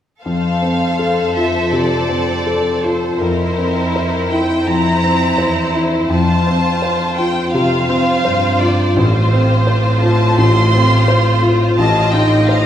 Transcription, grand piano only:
0.26 F2
0.62 C4
0.99 A4
1.37 F4
1.73 C3
2.09 C4
2.47 A4
2.84 F4
3.21 F2
3.58 C4
3.96 C5
4.32 E4
4.67 F2
5.04 C4
5.38 C5
5.75 E4
6.10 F2
6.47 C4
6.82 C5
7.19 F4
7.54 C3
7.89 C4
8.25 C5
8.61 F4
8.96 A1
9.32 C4
9.67 C5
10.02 F4
10.38 A1
10.74 C4
11.08 C5
11.42 F4
11.79 A1
12.14 D#4
12.49 C5

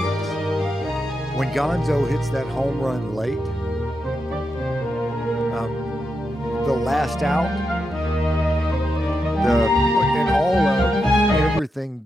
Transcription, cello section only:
0.03 A#4
0.83 D#4
1.64 G4
3.25 G2
3.78 A#2
4.05 C3
4.30 D3
4.57 C3
4.83 A#2
6.39 A#2
6.91 D3
7.17 F3
7.42 G3
7.68 F3
7.94 D#3
8.71 C3
8.97 D3
9.22 D#3
9.36 G3
9.48 A#3
10.26 G3
10.53 G3
10.79 F3
10.92 G3
11.05 G#3
11.31 D#3

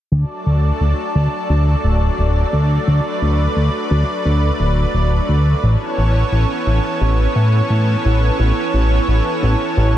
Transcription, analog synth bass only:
0.12 D2
0.46 D2
0.81 D2
1.15 D2
1.50 D2
1.84 D1
2.19 D1
2.53 D2
2.87 D2
3.22 D2
3.56 D2
3.91 D2
4.25 D2
4.60 D1
4.94 D1
5.29 D2
5.63 A1
5.98 A1
6.32 A1
6.67 A1
7.01 A1
7.36 A2
7.70 A2
8.05 A1
8.39 A1
8.74 A1
9.08 A1
9.43 A1
9.77 A1

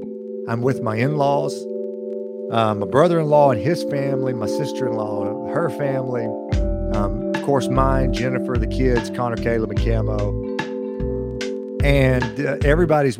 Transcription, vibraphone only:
0.02 A3 F#4 G4
0.08 B4
0.67 A3 F#4 G4
0.73 D5
1.10 A3 F#4 G4
1.16 B4
3.25 A3 D4 F4
3.30 C5
3.93 A3 D4 F4
3.99 G4
4.33 A3 D4 F4
4.39 C5
4.52 A5
4.92 G5
5.34 F5
5.72 E5
6.15 D5
6.49 G3 E4 F#4
6.55 D5
7.16 G3 E4 F#4
7.21 D5
7.57 G3 E4 F#4
7.62 E5
9.74 A3 C4 G4
9.80 B4
10.43 A3 C4 G4
10.48 B4
10.83 A3 C4 G4
10.88 A4
10.95 B4

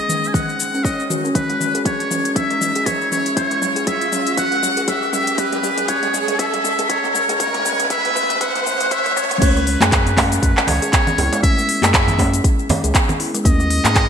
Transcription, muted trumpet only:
Already playing: D#5
0.28 G#5
0.34 F#5
0.84 D#5
1.35 B4
1.85 C#5
2.36 E5
2.86 C#5
3.12 C#5
3.37 C#5
3.87 E5
4.38 F#5
4.88 E5
5.13 E5
5.39 B4
5.89 C#5
6.39 E5
6.90 C#5
7.15 C#5
7.41 C#5
7.91 E5
8.41 F#5
8.92 E5
9.17 C#5
9.42 B4
10.42 B4
10.67 C#5
11.43 E5
11.94 E5
13.45 D#5

